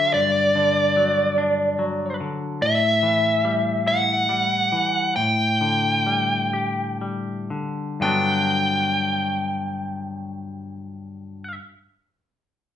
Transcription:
Already playing: D3 F#3 D4 E5
0.14 G2 D5
0.55 D3
0.96 F#3
1.38 D4
1.79 F#3
2.20 D3
2.62 A2 E5
3.03 E3
3.45 G3
3.86 E4 F#5
4.29 G3
4.72 E3
5.16 A2 G5
5.61 D3
6.06 G3
6.53 G4
7.01 G3
7.50 D3
8.00 G2 D3 F#3 B3 D4 G5

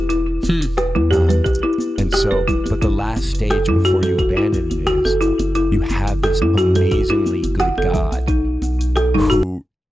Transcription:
Already playing: E1
0.09 E4, closed hi-hat, cabasa
0.43 E1, muted conga, cabasa
0.62 closed hi-hat, cabasa
0.77 B4, cross-stick, closed hi-hat, cabasa
0.95 E2 E4, high conga, low conga
1.11 G4, cabasa
1.29 B4, closed hi-hat, low conga, cabasa
1.44 B1 G4, kick, closed hi-hat, cabasa
1.63 E4, muted conga
1.78 high conga, cabasa
1.98 E1, closed hi-hat, high conga, cabasa
2.13 G4, cross-stick, closed hi-hat, cabasa
2.31 E1 B4, muted conga, high conga
2.48 E4, kick, low conga, cabasa
2.66 F#1, closed hi-hat, muted conga, cabasa
2.82 E4, kick, closed hi-hat, cabasa
3.16 F#1, muted conga, cabasa
3.35 closed hi-hat, cabasa
3.50 A4, cross-stick, closed hi-hat, cabasa
3.68 F#2 E4, low conga
3.85 F#4, cabasa
4.03 A4, closed hi-hat, low conga, cabasa
4.18 E1 F#4, kick, closed hi-hat, cabasa
4.37 E4
4.53 kick, muted conga, cabasa
4.71 F#1, closed hi-hat, high conga, cabasa
4.87 F#4, cross-stick, closed hi-hat, cabasa
5.05 F#1 A4, muted conga
5.21 E4, cabasa
5.39 F#1, closed hi-hat, muted conga, cabasa
5.55 E4, closed hi-hat, cabasa
5.74 muted conga
5.89 F#1, muted conga, cabasa
6.07 closed hi-hat, cabasa
6.23 A4, cross-stick, closed hi-hat, cabasa
6.41 F#2 E4, high conga, low conga
6.57 F#4, cabasa
6.75 A4, closed hi-hat, low conga, cabasa
6.91 E1 F#4, kick, closed hi-hat, cabasa
7.10 E4, muted conga
7.26 high conga, cabasa
7.43 F#1, closed hi-hat, high conga, cabasa
7.60 F#5, cross-stick, closed hi-hat, cabasa
7.78 F#1 A4, muted conga, high conga
7.94 E5, kick, low conga, cabasa
8.12 B1, closed hi-hat, muted conga, cabasa
8.28 D#4, kick, closed hi-hat, cabasa
8.62 B1, muted conga, cabasa
8.81 closed hi-hat, cabasa
8.96 A4, cross-stick, closed hi-hat, cabasa
9.14 F#1 D#4, low conga
9.30 F#4, cabasa

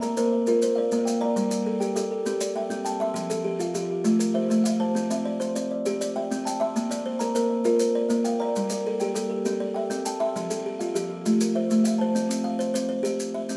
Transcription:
Already playing: D5
0.01 A#4 A#5, maracas
0.16 A#3 A#4 C5, maracas
0.32 C5
0.47 F4 A#4, maracas
0.62 C5, maracas
0.75 D5 F5
0.91 A#3, maracas
1.05 F5 G5, maracas
1.21 D5 A#5
1.36 G3, maracas
1.51 G3, maracas
1.66 A4
1.80 G4 G5, maracas
1.95 G3 G4 A4, maracas
2.11 A4
2.25 C4 G4, maracas
2.41 D5, maracas
2.56 E5 G5
2.70 C4, maracas
2.85 G5 A5, maracas
3.00 E5 C6
3.14 F3, maracas
3.30 F3 A4, maracas
3.44 G4
3.59 F4 F5, maracas
3.74 F3 F4 G4, maracas
3.90 G4
4.04 A3 F4, maracas
4.19 A#4, maracas
4.34 C5 E5
4.49 A3, maracas
4.64 E5 F5, maracas
4.80 C5 A5
4.95 C4, maracas
5.10 C4 E5, maracas
5.25 D5
5.40 C5 C6, maracas
5.55 C4 C5 D5, maracas
5.71 D5
5.85 G4 C5, maracas
6.01 D5, maracas
6.16 E5 G5
6.31 C4, maracas
6.45 G5 A5, maracas
6.60 E5 C6
6.76 A#3, maracas
6.90 A#3 D5, maracas
7.06 C5
7.19 A#4 A#5, maracas
7.35 A#3 A#4 C5, maracas
7.50 C5
7.65 F4 A#4, maracas
7.79 C5, maracas
7.95 D5
8.09 A#3, maracas
8.24 F5 G5, maracas
8.40 D5 A#5
8.56 G3, maracas
8.70 G3 A#4, maracas
8.87 A4
9.00 G4 G5, maracas
9.14 G3 G4 A4, maracas
9.30 A4
9.45 C4 G4, maracas
9.60 D5
9.74 E5 G5
9.90 C4, maracas
10.05 G5 A5, maracas
10.20 E5 C6
10.36 F3, maracas
10.50 F3 A4, maracas
10.66 G4
10.79 F4 F5, maracas
10.95 F3 F4 G4, maracas
11.10 G4
11.25 A3 F4, maracas
11.41 A#4, maracas
11.55 C5 E5
11.70 A3, maracas
11.84 E5 F5, maracas
11.98 C5 A5
12.15 C4, maracas
12.29 C4, maracas
12.44 F5
12.59 C5, maracas
12.74 C4 C5, maracas
12.89 C5
13.03 G4 C5, maracas
13.20 maracas
13.34 E5
13.49 C4, maracas

